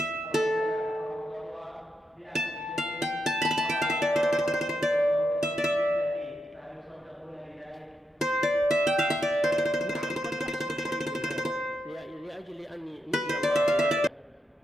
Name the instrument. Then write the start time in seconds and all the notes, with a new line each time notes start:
qanun
0.00 E5
0.34 A4
2.35 A5
2.78 F5
3.02 G5
3.26 A5
3.42 A5 B5
3.51 B5
3.58 A5
3.69 G5
3.82 F5
3.90 E5
4.02 D5
4.16 C5
4.23 C5
4.33 C5
4.39 C5
4.48 C5
4.54 C5
4.61 C5
4.69 C5
4.83 D5
5.43 E5
5.58 D5
5.64 E5
8.21 C5
8.43 D5
8.71 E5
8.87 G5
8.98 E5 F5
9.10 E5
9.22 D5
9.44 C5
9.52 C5
9.58 C5
9.65 C5
9.74 C5
9.81 C5
9.89 C5
9.95 C5
10.03 C5
10.10 C5
10.16 C5
10.24 C5
10.32 C5
10.40 C5
10.48 C5
10.54 C5
10.60 C5
10.70 C5
10.78 C5
10.85 C5
10.92 C5
11.00 C5
11.07 C5
11.15 C5
11.24 C5
11.31 C5
11.38 C5
11.45 C5
13.13 B4
13.29 C5
13.43 D5
13.56 E5
13.68 F5
13.79 E5
13.91 D5
14.04 C5